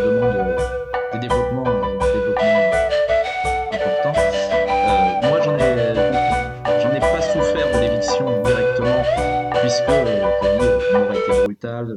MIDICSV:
0, 0, Header, 1, 6, 480
1, 0, Start_track
1, 0, Tempo, 715990
1, 872, Time_signature, 2, 2, 24, 8
1, 7683, End_track
2, 0, Start_track
2, 0, Title_t, "Charango"
2, 0, Program_c, 0, 24
2, 0, Note_on_c, 0, 71, 65
2, 0, Note_on_c, 0, 74, 73
2, 0, Note_on_c, 0, 78, 78
2, 138, Note_off_c, 0, 71, 0
2, 141, Note_off_c, 0, 78, 0
2, 144, Note_off_c, 0, 74, 0
2, 146, Note_on_c, 0, 71, 58
2, 149, Note_on_c, 0, 78, 61
2, 151, Note_on_c, 0, 74, 52
2, 251, Note_off_c, 0, 78, 0
2, 258, Note_off_c, 0, 74, 0
2, 259, Note_on_c, 0, 78, 55
2, 266, Note_on_c, 0, 74, 44
2, 269, Note_off_c, 0, 71, 0
2, 379, Note_off_c, 0, 74, 0
2, 380, Note_on_c, 0, 71, 54
2, 385, Note_off_c, 0, 78, 0
2, 387, Note_on_c, 0, 74, 61
2, 395, Note_on_c, 0, 78, 63
2, 616, Note_off_c, 0, 71, 0
2, 620, Note_off_c, 0, 74, 0
2, 624, Note_off_c, 0, 78, 0
2, 624, Note_on_c, 0, 71, 49
2, 628, Note_on_c, 0, 74, 59
2, 632, Note_on_c, 0, 78, 69
2, 739, Note_off_c, 0, 78, 0
2, 747, Note_on_c, 0, 78, 58
2, 748, Note_off_c, 0, 71, 0
2, 750, Note_off_c, 0, 74, 0
2, 757, Note_on_c, 0, 74, 50
2, 865, Note_off_c, 0, 74, 0
2, 868, Note_off_c, 0, 78, 0
2, 869, Note_on_c, 0, 67, 78
2, 871, Note_on_c, 0, 79, 89
2, 872, Note_on_c, 0, 71, 85
2, 874, Note_on_c, 0, 74, 84
2, 874, Note_on_c, 0, 83, 90
2, 1098, Note_off_c, 0, 79, 0
2, 1101, Note_off_c, 0, 71, 0
2, 1102, Note_off_c, 0, 74, 0
2, 1106, Note_on_c, 0, 79, 66
2, 1108, Note_off_c, 0, 83, 0
2, 1109, Note_on_c, 0, 71, 68
2, 1110, Note_off_c, 0, 67, 0
2, 1110, Note_on_c, 0, 74, 77
2, 1116, Note_on_c, 0, 83, 75
2, 1216, Note_off_c, 0, 83, 0
2, 1221, Note_off_c, 0, 74, 0
2, 1224, Note_on_c, 0, 83, 59
2, 1226, Note_off_c, 0, 71, 0
2, 1229, Note_off_c, 0, 79, 0
2, 1230, Note_on_c, 0, 74, 52
2, 1234, Note_on_c, 0, 71, 44
2, 1337, Note_off_c, 0, 74, 0
2, 1340, Note_off_c, 0, 71, 0
2, 1341, Note_off_c, 0, 83, 0
2, 1341, Note_on_c, 0, 79, 58
2, 1345, Note_on_c, 0, 74, 67
2, 1348, Note_on_c, 0, 71, 62
2, 1349, Note_on_c, 0, 83, 67
2, 1578, Note_off_c, 0, 79, 0
2, 1581, Note_off_c, 0, 71, 0
2, 1585, Note_off_c, 0, 74, 0
2, 1586, Note_on_c, 0, 79, 46
2, 1588, Note_off_c, 0, 83, 0
2, 1589, Note_on_c, 0, 71, 50
2, 1593, Note_on_c, 0, 74, 52
2, 1596, Note_on_c, 0, 83, 55
2, 1699, Note_off_c, 0, 74, 0
2, 1699, Note_off_c, 0, 83, 0
2, 1704, Note_off_c, 0, 71, 0
2, 1707, Note_on_c, 0, 83, 54
2, 1708, Note_off_c, 0, 79, 0
2, 1708, Note_on_c, 0, 74, 46
2, 1712, Note_on_c, 0, 71, 42
2, 1813, Note_off_c, 0, 74, 0
2, 1817, Note_off_c, 0, 71, 0
2, 1820, Note_on_c, 0, 69, 71
2, 1821, Note_on_c, 0, 74, 85
2, 1827, Note_on_c, 0, 78, 87
2, 1829, Note_off_c, 0, 83, 0
2, 2059, Note_off_c, 0, 69, 0
2, 2063, Note_off_c, 0, 74, 0
2, 2064, Note_off_c, 0, 78, 0
2, 2067, Note_on_c, 0, 69, 57
2, 2071, Note_on_c, 0, 74, 56
2, 2072, Note_on_c, 0, 78, 62
2, 2176, Note_off_c, 0, 78, 0
2, 2184, Note_off_c, 0, 74, 0
2, 2184, Note_on_c, 0, 78, 51
2, 2189, Note_off_c, 0, 69, 0
2, 2192, Note_on_c, 0, 74, 42
2, 2304, Note_off_c, 0, 74, 0
2, 2307, Note_off_c, 0, 78, 0
2, 2310, Note_on_c, 0, 69, 52
2, 2312, Note_on_c, 0, 74, 52
2, 2314, Note_on_c, 0, 78, 59
2, 2543, Note_off_c, 0, 69, 0
2, 2543, Note_off_c, 0, 74, 0
2, 2550, Note_off_c, 0, 78, 0
2, 2551, Note_on_c, 0, 69, 46
2, 2551, Note_on_c, 0, 74, 48
2, 2558, Note_on_c, 0, 78, 51
2, 2663, Note_off_c, 0, 78, 0
2, 2669, Note_off_c, 0, 74, 0
2, 2670, Note_off_c, 0, 69, 0
2, 2671, Note_on_c, 0, 78, 51
2, 2683, Note_on_c, 0, 74, 46
2, 2790, Note_off_c, 0, 78, 0
2, 2791, Note_off_c, 0, 74, 0
2, 2795, Note_on_c, 0, 67, 63
2, 2797, Note_on_c, 0, 79, 72
2, 2798, Note_on_c, 0, 83, 78
2, 2799, Note_on_c, 0, 71, 75
2, 2799, Note_on_c, 0, 74, 80
2, 3019, Note_off_c, 0, 79, 0
2, 3026, Note_off_c, 0, 71, 0
2, 3027, Note_on_c, 0, 79, 62
2, 3029, Note_off_c, 0, 74, 0
2, 3030, Note_off_c, 0, 83, 0
2, 3032, Note_off_c, 0, 67, 0
2, 3034, Note_on_c, 0, 71, 54
2, 3037, Note_on_c, 0, 74, 61
2, 3038, Note_on_c, 0, 83, 65
2, 3139, Note_off_c, 0, 83, 0
2, 3142, Note_off_c, 0, 74, 0
2, 3146, Note_off_c, 0, 71, 0
2, 3147, Note_on_c, 0, 83, 55
2, 3148, Note_off_c, 0, 79, 0
2, 3150, Note_on_c, 0, 74, 51
2, 3154, Note_on_c, 0, 71, 44
2, 3267, Note_off_c, 0, 71, 0
2, 3268, Note_off_c, 0, 83, 0
2, 3270, Note_off_c, 0, 74, 0
2, 3271, Note_on_c, 0, 79, 53
2, 3275, Note_on_c, 0, 71, 54
2, 3279, Note_on_c, 0, 74, 57
2, 3281, Note_on_c, 0, 83, 60
2, 3499, Note_off_c, 0, 79, 0
2, 3502, Note_off_c, 0, 71, 0
2, 3507, Note_off_c, 0, 74, 0
2, 3507, Note_on_c, 0, 79, 52
2, 3509, Note_off_c, 0, 83, 0
2, 3510, Note_on_c, 0, 71, 46
2, 3515, Note_on_c, 0, 74, 49
2, 3517, Note_on_c, 0, 83, 55
2, 3616, Note_off_c, 0, 83, 0
2, 3623, Note_off_c, 0, 74, 0
2, 3624, Note_on_c, 0, 83, 51
2, 3628, Note_off_c, 0, 79, 0
2, 3630, Note_off_c, 0, 71, 0
2, 3631, Note_on_c, 0, 74, 46
2, 3637, Note_on_c, 0, 71, 45
2, 3747, Note_off_c, 0, 83, 0
2, 3749, Note_off_c, 0, 71, 0
2, 3750, Note_off_c, 0, 74, 0
2, 3757, Note_on_c, 0, 71, 68
2, 3759, Note_on_c, 0, 74, 77
2, 3764, Note_on_c, 0, 78, 81
2, 3993, Note_off_c, 0, 71, 0
2, 3994, Note_off_c, 0, 74, 0
2, 3996, Note_off_c, 0, 78, 0
2, 4000, Note_on_c, 0, 71, 55
2, 4004, Note_on_c, 0, 74, 60
2, 4009, Note_on_c, 0, 78, 67
2, 4110, Note_off_c, 0, 78, 0
2, 4114, Note_off_c, 0, 71, 0
2, 4117, Note_off_c, 0, 74, 0
2, 4118, Note_on_c, 0, 78, 58
2, 4130, Note_on_c, 0, 74, 46
2, 4228, Note_off_c, 0, 74, 0
2, 4234, Note_off_c, 0, 78, 0
2, 4235, Note_on_c, 0, 71, 53
2, 4236, Note_on_c, 0, 74, 61
2, 4245, Note_on_c, 0, 78, 64
2, 4468, Note_off_c, 0, 71, 0
2, 4473, Note_off_c, 0, 74, 0
2, 4476, Note_on_c, 0, 71, 53
2, 4477, Note_off_c, 0, 78, 0
2, 4480, Note_on_c, 0, 74, 55
2, 4488, Note_on_c, 0, 78, 54
2, 4581, Note_off_c, 0, 78, 0
2, 4589, Note_off_c, 0, 74, 0
2, 4589, Note_on_c, 0, 78, 56
2, 4592, Note_off_c, 0, 71, 0
2, 4598, Note_on_c, 0, 74, 42
2, 4699, Note_off_c, 0, 74, 0
2, 4703, Note_on_c, 0, 67, 67
2, 4704, Note_off_c, 0, 78, 0
2, 4707, Note_on_c, 0, 74, 72
2, 4707, Note_on_c, 0, 79, 74
2, 4709, Note_on_c, 0, 71, 80
2, 4712, Note_on_c, 0, 83, 72
2, 4935, Note_off_c, 0, 79, 0
2, 4942, Note_off_c, 0, 71, 0
2, 4943, Note_on_c, 0, 79, 58
2, 4945, Note_off_c, 0, 74, 0
2, 4946, Note_off_c, 0, 67, 0
2, 4949, Note_off_c, 0, 83, 0
2, 4950, Note_on_c, 0, 71, 58
2, 4953, Note_on_c, 0, 74, 64
2, 4957, Note_on_c, 0, 83, 73
2, 5062, Note_off_c, 0, 83, 0
2, 5065, Note_off_c, 0, 74, 0
2, 5066, Note_off_c, 0, 79, 0
2, 5069, Note_off_c, 0, 71, 0
2, 5070, Note_on_c, 0, 83, 52
2, 5073, Note_on_c, 0, 74, 42
2, 5081, Note_on_c, 0, 71, 43
2, 5177, Note_off_c, 0, 71, 0
2, 5184, Note_off_c, 0, 74, 0
2, 5184, Note_off_c, 0, 83, 0
2, 5184, Note_on_c, 0, 79, 53
2, 5185, Note_on_c, 0, 71, 53
2, 5192, Note_on_c, 0, 74, 64
2, 5192, Note_on_c, 0, 83, 69
2, 5414, Note_off_c, 0, 71, 0
2, 5414, Note_off_c, 0, 79, 0
2, 5416, Note_off_c, 0, 74, 0
2, 5422, Note_on_c, 0, 71, 51
2, 5422, Note_on_c, 0, 79, 46
2, 5423, Note_off_c, 0, 83, 0
2, 5424, Note_on_c, 0, 74, 49
2, 5431, Note_on_c, 0, 83, 55
2, 5535, Note_off_c, 0, 74, 0
2, 5536, Note_off_c, 0, 83, 0
2, 5542, Note_off_c, 0, 71, 0
2, 5543, Note_on_c, 0, 74, 50
2, 5544, Note_on_c, 0, 83, 56
2, 5546, Note_off_c, 0, 79, 0
2, 5550, Note_on_c, 0, 71, 46
2, 5654, Note_off_c, 0, 71, 0
2, 5656, Note_off_c, 0, 74, 0
2, 5662, Note_on_c, 0, 71, 77
2, 5664, Note_on_c, 0, 74, 71
2, 5665, Note_on_c, 0, 78, 84
2, 5667, Note_off_c, 0, 83, 0
2, 5896, Note_off_c, 0, 71, 0
2, 5900, Note_off_c, 0, 74, 0
2, 5904, Note_on_c, 0, 71, 57
2, 5905, Note_off_c, 0, 78, 0
2, 5908, Note_on_c, 0, 74, 68
2, 5913, Note_on_c, 0, 78, 57
2, 6016, Note_off_c, 0, 78, 0
2, 6024, Note_off_c, 0, 74, 0
2, 6024, Note_on_c, 0, 78, 56
2, 6027, Note_off_c, 0, 71, 0
2, 6032, Note_on_c, 0, 74, 42
2, 6143, Note_off_c, 0, 74, 0
2, 6145, Note_on_c, 0, 71, 53
2, 6147, Note_off_c, 0, 78, 0
2, 6151, Note_on_c, 0, 74, 55
2, 6154, Note_on_c, 0, 78, 64
2, 6387, Note_off_c, 0, 74, 0
2, 6388, Note_off_c, 0, 71, 0
2, 6392, Note_off_c, 0, 78, 0
2, 6394, Note_on_c, 0, 71, 51
2, 6395, Note_on_c, 0, 74, 55
2, 6402, Note_on_c, 0, 78, 64
2, 6497, Note_off_c, 0, 78, 0
2, 6505, Note_on_c, 0, 78, 59
2, 6509, Note_off_c, 0, 74, 0
2, 6512, Note_off_c, 0, 71, 0
2, 6517, Note_on_c, 0, 74, 53
2, 6615, Note_off_c, 0, 74, 0
2, 6618, Note_on_c, 0, 67, 73
2, 6619, Note_off_c, 0, 78, 0
2, 6622, Note_on_c, 0, 71, 81
2, 6622, Note_on_c, 0, 79, 65
2, 6625, Note_on_c, 0, 74, 86
2, 6628, Note_on_c, 0, 83, 84
2, 6845, Note_off_c, 0, 79, 0
2, 6849, Note_off_c, 0, 71, 0
2, 6853, Note_on_c, 0, 79, 55
2, 6854, Note_off_c, 0, 74, 0
2, 6857, Note_on_c, 0, 71, 56
2, 6858, Note_off_c, 0, 83, 0
2, 6862, Note_on_c, 0, 74, 67
2, 6864, Note_off_c, 0, 67, 0
2, 6866, Note_on_c, 0, 83, 69
2, 6969, Note_off_c, 0, 83, 0
2, 6976, Note_off_c, 0, 74, 0
2, 6977, Note_on_c, 0, 83, 52
2, 6981, Note_off_c, 0, 71, 0
2, 6982, Note_off_c, 0, 79, 0
2, 6984, Note_on_c, 0, 74, 49
2, 6989, Note_on_c, 0, 71, 46
2, 7091, Note_on_c, 0, 79, 53
2, 7093, Note_off_c, 0, 71, 0
2, 7093, Note_off_c, 0, 74, 0
2, 7093, Note_off_c, 0, 83, 0
2, 7101, Note_on_c, 0, 71, 64
2, 7101, Note_on_c, 0, 74, 60
2, 7101, Note_on_c, 0, 83, 58
2, 7321, Note_off_c, 0, 79, 0
2, 7324, Note_off_c, 0, 71, 0
2, 7326, Note_off_c, 0, 74, 0
2, 7327, Note_off_c, 0, 83, 0
2, 7329, Note_on_c, 0, 79, 51
2, 7332, Note_on_c, 0, 71, 48
2, 7334, Note_on_c, 0, 74, 60
2, 7336, Note_on_c, 0, 83, 56
2, 7441, Note_off_c, 0, 83, 0
2, 7445, Note_off_c, 0, 74, 0
2, 7449, Note_on_c, 0, 83, 57
2, 7452, Note_off_c, 0, 71, 0
2, 7453, Note_on_c, 0, 74, 52
2, 7460, Note_off_c, 0, 79, 0
2, 7460, Note_on_c, 0, 71, 42
2, 7561, Note_off_c, 0, 71, 0
2, 7564, Note_off_c, 0, 74, 0
2, 7569, Note_on_c, 0, 71, 79
2, 7572, Note_on_c, 0, 74, 75
2, 7577, Note_on_c, 0, 78, 82
2, 7580, Note_off_c, 0, 83, 0
2, 7683, Note_off_c, 0, 71, 0
2, 7683, Note_off_c, 0, 74, 0
2, 7683, Note_off_c, 0, 78, 0
2, 7683, End_track
3, 0, Start_track
3, 0, Title_t, "Pan flute"
3, 0, Program_c, 1, 75
3, 0, Note_on_c, 1, 71, 83
3, 616, Note_off_c, 1, 71, 0
3, 1353, Note_on_c, 1, 71, 80
3, 1575, Note_off_c, 1, 71, 0
3, 1598, Note_on_c, 1, 76, 100
3, 1945, Note_on_c, 1, 74, 85
3, 1955, Note_off_c, 1, 76, 0
3, 2060, Note_off_c, 1, 74, 0
3, 2064, Note_on_c, 1, 76, 86
3, 2168, Note_on_c, 1, 78, 106
3, 2178, Note_off_c, 1, 76, 0
3, 2490, Note_off_c, 1, 78, 0
3, 2494, Note_on_c, 1, 76, 59
3, 2533, Note_on_c, 1, 74, 81
3, 2543, Note_off_c, 1, 76, 0
3, 2767, Note_off_c, 1, 74, 0
3, 2771, Note_on_c, 1, 76, 98
3, 2891, Note_off_c, 1, 76, 0
3, 2899, Note_on_c, 1, 74, 88
3, 3006, Note_off_c, 1, 74, 0
3, 3011, Note_on_c, 1, 76, 85
3, 3125, Note_off_c, 1, 76, 0
3, 3129, Note_on_c, 1, 79, 123
3, 3497, Note_on_c, 1, 74, 95
3, 3507, Note_off_c, 1, 79, 0
3, 3738, Note_off_c, 1, 74, 0
3, 3742, Note_on_c, 1, 76, 88
3, 3864, Note_on_c, 1, 74, 85
3, 3874, Note_off_c, 1, 76, 0
3, 3977, Note_off_c, 1, 74, 0
3, 3981, Note_on_c, 1, 74, 92
3, 4102, Note_on_c, 1, 78, 115
3, 4112, Note_off_c, 1, 74, 0
3, 4301, Note_off_c, 1, 78, 0
3, 4463, Note_on_c, 1, 74, 89
3, 4690, Note_off_c, 1, 74, 0
3, 4694, Note_on_c, 1, 76, 84
3, 4816, Note_on_c, 1, 74, 83
3, 4826, Note_off_c, 1, 76, 0
3, 5062, Note_off_c, 1, 74, 0
3, 5076, Note_on_c, 1, 74, 84
3, 5408, Note_off_c, 1, 74, 0
3, 5681, Note_on_c, 1, 71, 96
3, 5899, Note_off_c, 1, 71, 0
3, 5927, Note_on_c, 1, 74, 85
3, 6052, Note_on_c, 1, 78, 109
3, 6062, Note_off_c, 1, 74, 0
3, 6392, Note_off_c, 1, 78, 0
3, 6396, Note_on_c, 1, 74, 84
3, 6631, Note_on_c, 1, 76, 88
3, 6641, Note_off_c, 1, 74, 0
3, 6734, Note_off_c, 1, 76, 0
3, 6738, Note_on_c, 1, 74, 82
3, 6967, Note_off_c, 1, 74, 0
3, 6984, Note_on_c, 1, 74, 93
3, 7099, Note_off_c, 1, 74, 0
3, 7111, Note_on_c, 1, 71, 88
3, 7222, Note_off_c, 1, 71, 0
3, 7234, Note_on_c, 1, 71, 85
3, 7465, Note_on_c, 1, 69, 76
3, 7475, Note_off_c, 1, 71, 0
3, 7588, Note_off_c, 1, 69, 0
3, 7599, Note_on_c, 1, 71, 82
3, 7683, Note_off_c, 1, 71, 0
3, 7683, End_track
4, 0, Start_track
4, 0, Title_t, "Nylon-string guitar"
4, 0, Program_c, 2, 24
4, 2790, Note_on_c, 2, 43, 60
4, 3028, Note_on_c, 2, 59, 54
4, 3261, Note_off_c, 2, 59, 0
4, 3267, Note_on_c, 2, 55, 53
4, 3501, Note_off_c, 2, 55, 0
4, 3517, Note_on_c, 2, 59, 61
4, 3722, Note_off_c, 2, 43, 0
4, 3744, Note_on_c, 2, 47, 57
4, 3746, Note_off_c, 2, 59, 0
4, 3985, Note_on_c, 2, 62, 62
4, 4220, Note_off_c, 2, 62, 0
4, 4225, Note_on_c, 2, 59, 59
4, 4460, Note_off_c, 2, 59, 0
4, 4474, Note_on_c, 2, 62, 55
4, 4680, Note_off_c, 2, 47, 0
4, 4704, Note_off_c, 2, 62, 0
4, 4714, Note_on_c, 2, 43, 61
4, 4964, Note_on_c, 2, 62, 55
4, 5188, Note_off_c, 2, 62, 0
4, 5191, Note_on_c, 2, 59, 56
4, 5423, Note_off_c, 2, 59, 0
4, 5431, Note_on_c, 2, 62, 56
4, 5645, Note_off_c, 2, 43, 0
4, 5663, Note_off_c, 2, 62, 0
4, 5665, Note_on_c, 2, 47, 62
4, 5913, Note_on_c, 2, 66, 58
4, 6144, Note_off_c, 2, 66, 0
4, 6149, Note_on_c, 2, 62, 57
4, 6382, Note_off_c, 2, 62, 0
4, 6395, Note_on_c, 2, 66, 59
4, 6601, Note_off_c, 2, 47, 0
4, 6625, Note_off_c, 2, 66, 0
4, 7683, End_track
5, 0, Start_track
5, 0, Title_t, "Bombo"
5, 156, Note_on_c, 9, 43, 51
5, 223, Note_off_c, 9, 43, 0
5, 275, Note_on_c, 9, 43, 53
5, 342, Note_off_c, 9, 43, 0
5, 389, Note_on_c, 9, 43, 72
5, 456, Note_off_c, 9, 43, 0
5, 630, Note_on_c, 9, 37, 55
5, 697, Note_off_c, 9, 37, 0
5, 868, Note_on_c, 9, 43, 72
5, 935, Note_off_c, 9, 43, 0
5, 1110, Note_on_c, 9, 43, 56
5, 1177, Note_off_c, 9, 43, 0
5, 1226, Note_on_c, 9, 43, 52
5, 1293, Note_off_c, 9, 43, 0
5, 1344, Note_on_c, 9, 43, 80
5, 1411, Note_off_c, 9, 43, 0
5, 1586, Note_on_c, 9, 37, 55
5, 1653, Note_off_c, 9, 37, 0
5, 1827, Note_on_c, 9, 43, 62
5, 1894, Note_off_c, 9, 43, 0
5, 2067, Note_on_c, 9, 43, 48
5, 2134, Note_off_c, 9, 43, 0
5, 2304, Note_on_c, 9, 43, 64
5, 2371, Note_off_c, 9, 43, 0
5, 2786, Note_on_c, 9, 43, 63
5, 2853, Note_off_c, 9, 43, 0
5, 3031, Note_on_c, 9, 43, 45
5, 3098, Note_off_c, 9, 43, 0
5, 3150, Note_on_c, 9, 43, 47
5, 3217, Note_off_c, 9, 43, 0
5, 3269, Note_on_c, 9, 43, 68
5, 3337, Note_off_c, 9, 43, 0
5, 3510, Note_on_c, 9, 37, 50
5, 3577, Note_off_c, 9, 37, 0
5, 3749, Note_on_c, 9, 43, 65
5, 3816, Note_off_c, 9, 43, 0
5, 3985, Note_on_c, 9, 43, 51
5, 4052, Note_off_c, 9, 43, 0
5, 4111, Note_on_c, 9, 43, 49
5, 4178, Note_off_c, 9, 43, 0
5, 4221, Note_on_c, 9, 43, 70
5, 4288, Note_off_c, 9, 43, 0
5, 4460, Note_on_c, 9, 37, 53
5, 4527, Note_off_c, 9, 37, 0
5, 4701, Note_on_c, 9, 43, 71
5, 4768, Note_off_c, 9, 43, 0
5, 4937, Note_on_c, 9, 43, 53
5, 5004, Note_off_c, 9, 43, 0
5, 5050, Note_on_c, 9, 43, 56
5, 5117, Note_off_c, 9, 43, 0
5, 5173, Note_on_c, 9, 43, 75
5, 5240, Note_off_c, 9, 43, 0
5, 5418, Note_on_c, 9, 37, 45
5, 5485, Note_off_c, 9, 37, 0
5, 5656, Note_on_c, 9, 43, 58
5, 5723, Note_off_c, 9, 43, 0
5, 5897, Note_on_c, 9, 43, 48
5, 5964, Note_off_c, 9, 43, 0
5, 6014, Note_on_c, 9, 43, 49
5, 6081, Note_off_c, 9, 43, 0
5, 6142, Note_on_c, 9, 43, 73
5, 6209, Note_off_c, 9, 43, 0
5, 6380, Note_on_c, 9, 37, 53
5, 6447, Note_off_c, 9, 37, 0
5, 6617, Note_on_c, 9, 43, 69
5, 6684, Note_off_c, 9, 43, 0
5, 6861, Note_on_c, 9, 43, 59
5, 6928, Note_off_c, 9, 43, 0
5, 6981, Note_on_c, 9, 43, 62
5, 7048, Note_off_c, 9, 43, 0
5, 7103, Note_on_c, 9, 43, 79
5, 7170, Note_off_c, 9, 43, 0
5, 7343, Note_on_c, 9, 37, 49
5, 7410, Note_off_c, 9, 37, 0
5, 7584, Note_on_c, 9, 43, 62
5, 7651, Note_off_c, 9, 43, 0
5, 7683, End_track
6, 0, Start_track
6, 0, Title_t, "Drums"
6, 393, Note_on_c, 9, 82, 76
6, 460, Note_off_c, 9, 82, 0
6, 871, Note_on_c, 9, 82, 90
6, 938, Note_off_c, 9, 82, 0
6, 1348, Note_on_c, 9, 82, 77
6, 1415, Note_off_c, 9, 82, 0
6, 1828, Note_on_c, 9, 82, 98
6, 1895, Note_off_c, 9, 82, 0
6, 2313, Note_on_c, 9, 82, 96
6, 2380, Note_off_c, 9, 82, 0
6, 2797, Note_on_c, 9, 82, 97
6, 2864, Note_off_c, 9, 82, 0
6, 3269, Note_on_c, 9, 82, 85
6, 3336, Note_off_c, 9, 82, 0
6, 3755, Note_on_c, 9, 82, 94
6, 3822, Note_off_c, 9, 82, 0
6, 4232, Note_on_c, 9, 82, 88
6, 4299, Note_off_c, 9, 82, 0
6, 4709, Note_on_c, 9, 82, 101
6, 4776, Note_off_c, 9, 82, 0
6, 5183, Note_on_c, 9, 82, 92
6, 5250, Note_off_c, 9, 82, 0
6, 5666, Note_on_c, 9, 82, 107
6, 5733, Note_off_c, 9, 82, 0
6, 6149, Note_on_c, 9, 82, 95
6, 6216, Note_off_c, 9, 82, 0
6, 6631, Note_on_c, 9, 82, 88
6, 6698, Note_off_c, 9, 82, 0
6, 7106, Note_on_c, 9, 82, 75
6, 7173, Note_off_c, 9, 82, 0
6, 7589, Note_on_c, 9, 82, 90
6, 7656, Note_off_c, 9, 82, 0
6, 7683, End_track
0, 0, End_of_file